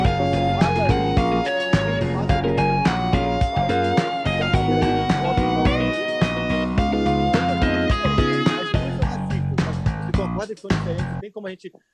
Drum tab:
HH |x-x-xxx-x-xxx-o-|x-x-x-x-x-xxx-o-|x-x-x-x-x-xxx-o-|x-x-xxx-x-xxx-o-|
CP |----x-------x---|----x-------x---|----x-------x---|----x-------x---|
SD |----o-------o---|----o-------o---|----o-------o---|----o-------o---|
BD |o-----o-o-------|o-----o-o-------|o-----o-o-------|o-----o-o-o---o-|

HH |x-x-xxx-x-xxx-x-|
CP |----x-------x---|
SD |----o-------o---|
BD |o-----o-o-------|